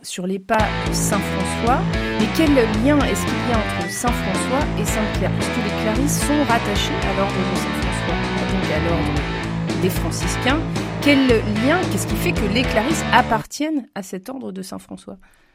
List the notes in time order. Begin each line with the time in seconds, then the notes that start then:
0.59 A1 A2 E3 A3, kick, ride
0.86 A1 A2 E3, kick, ride
1.12 E2 E3 B3 E4, snare, ride
1.40 ride
1.67 A1 A2 E3, kick, ride
1.92 A2 A3 E4 A4, kick, snare, ride
2.19 B1 B2 F#3 B3, snare, ride
2.46 A1 A2 E3 A3, kick, ride
2.73 A1 A2 E3, kick, ride
2.99 F2 F3 C4 F4, kick, ride
3.14 snare
3.27 A1 A2 E3 A3, snare, ride
3.53 G2 G3 D4 G4, kick, ride
3.81 muted picked electric bass stroke, muted distorted electric guitar stroke, ride
4.07 E2 E3 B3 E4, kick, ride
4.33 F2 F3 C4 F4, snare, ride
4.61 A1 A2 E3, kick, ride
4.86 A1 A2 E3 A3, kick, ride
5.13 A1 A2 E3, kick, ride
5.39 E2 E3 B3 E4, snare, ride
5.69 ride
5.94 A1 A2 E3, kick, ride
6.22 A2 A3 E4 A4, kick, ride
6.48 B1 B2 F#3 B3, snare, ride
6.75 A1 A2 E3 A3, kick, ride
7.02 C2 C3 G3 C4, kick, ride
7.29 ride
7.43 snare
7.55 D2 D3 A3 D4, snare, ride
7.82 A1 A2 E3 A3, kick, ride
8.09 B1 B2 F#3 B3, kick
8.23 snare
8.36 snare
8.49 kick
8.62 A1 A2 E3 A3, snare
8.76 mid tom
8.88 G1 G2 D3 G3, floor tom
9.03 floor tom
9.15 A1 A2 E3 A3, kick, ride
9.42 A1 A2 E3, ride
9.68 A1 A2 E3, snare, ride
9.96 A1 A2 E3, kick, ride
10.22 A1 A2 E3 A3, kick, ride
10.49 A2 E3, kick, ride
10.75 A1 A2 E3, snare, ride
11.02 A2 E3 A3, ride
11.29 A1 A2 E3, kick, ride
11.56 A1 A2 E3 A3, ride
11.82 A1 A2 E3, snare, ride
12.09 A1 A2 E3, kick, ride
12.36 E2 A2 E3, kick, ride
12.63 A2 E3 A3, kick, ride
12.90 D2 D3 A3 D4, snare, ride
13.18 D3 A3, ride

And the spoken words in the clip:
sur les pas de Saint François. Mais quel lien est-ce qu'il y a entre Saint François et Sainte Claire, puisque les Clarisses sont rattachées à l'ordre de Saint François, donc à l'ordre des franciscains. Quel lien, qu'est-ce qui fait que les Clarisses appartiennent à cet ordre de Saint François?